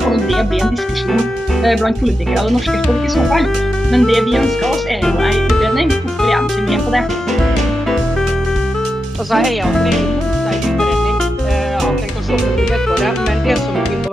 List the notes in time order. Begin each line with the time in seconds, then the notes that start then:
0.00 D2 D3 C4 E4 F#4 B4, cross-stick, closed hi-hat
0.18 G4, open hi-hat
0.29 G1 F#4, kick, open hi-hat
0.50 E4
0.59 F#4, closed hi-hat
0.76 G4, muted upright bass stroke, open hi-hat
0.89 B1, kick, open hi-hat
1.08 G3 B3 F#4 A4
1.18 cross-stick, closed hi-hat
1.36 muted upright bass stroke, open hi-hat
1.47 D2 G3 B3 F#4 A4, kick, open hi-hat
1.77 closed hi-hat
1.87 B1
1.95 A1, open hi-hat
2.06 B1, kick, open hi-hat
2.26 G3 B3 F#4 A4
2.36 cross-stick, closed hi-hat
2.47 snare
2.54 snare, open hi-hat
2.66 C2 E4, kick, open hi-hat
2.84 D4, kick, ride
3.14 C#2 E3 B3 D4 E4, open hi-hat
3.25 G1, kick, open hi-hat
3.44 G4
3.54 cross-stick, closed hi-hat
3.73 G4, open hi-hat
3.84 C2, kick, open hi-hat
4.03 A4
4.14 closed hi-hat
4.26 A4
4.31 A#1 A#3 E4 G4 A#4, open hi-hat
4.43 G1, kick, open hi-hat
4.61 snare
4.73 cross-stick, closed hi-hat
5.02 F1 F3 A3 E4 F4 G4, kick, open hi-hat
5.19 G4
5.32 closed hi-hat
5.49 A4, kick, ride
5.60 C2
5.89 F2 G4, cross-stick, closed hi-hat
6.07 F4, open hi-hat
6.19 A#1 G#4, kick, open hi-hat
6.49 G4, closed hi-hat
6.67 G#3 C4 D4 F4, open hi-hat
6.78 F1 D4, kick, open hi-hat
6.98 E4
7.09 E2 F4, snare
7.27 A3 C4 G4 B4, snare
7.38 A1 E4, kick, crash
7.56 D4, snare, ride
7.68 G#1
7.86 A3 C4 E4 G4 B4
7.97 E1, kick, open hi-hat
8.16 G4
8.27 cross-stick, closed hi-hat
8.45 G4, open hi-hat
8.56 C2, kick, open hi-hat
8.74 A4
8.85 closed hi-hat
9.03 open hi-hat
9.15 G1, kick, open hi-hat
9.33 A#3 D4 E4
9.44 cross-stick, closed hi-hat
9.62 E1 F3 A3 C4 E4, open hi-hat
9.73 F1 E4, kick, open hi-hat
9.92 D4, snare, ride
10.21 E4, open hi-hat
10.33 C2, kick, open hi-hat
10.51 snare
10.62 F3 A3 C4 E4, cross-stick, closed hi-hat
10.79 G#4, open hi-hat
10.91 A#1, kick, open hi-hat
11.19 F4, closed hi-hat
11.38 C2 C4, open hi-hat
11.50 D2, kick, open hi-hat
11.79 F#1 D3 C4 F#4 B4, cross-stick, closed hi-hat
11.98 open hi-hat
12.09 G1, kick, ride
12.28 G3 B3 F#4 A4
12.38 A1 C5, kick, hi-hat pedal, ride
12.57 A#4, kick
12.67 B1 B4, ride
12.87 A4
12.97 C2 G3 B3 F#4 G4 A4, kick, hi-hat pedal, ride
13.16 F#4, ride
13.26 C#2 E4, kick, ride
13.44 G3 B3 D4 E4
13.56 B1 C#4, kick, hi-hat pedal, ride
13.74 F#3 A#3 E4 G4
13.85 F#1, kick, ride
14.04 ride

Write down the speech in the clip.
får nå det bli en diskusjon eh, blant politikere og det norske folk i så fall. Men det vi ønsker oss er jo en utredning. Hvorfor er de ikke med på det? Altså, jeg er aldri imot en utredning, eh, at en kan se på mulighet på det. Men det som vi må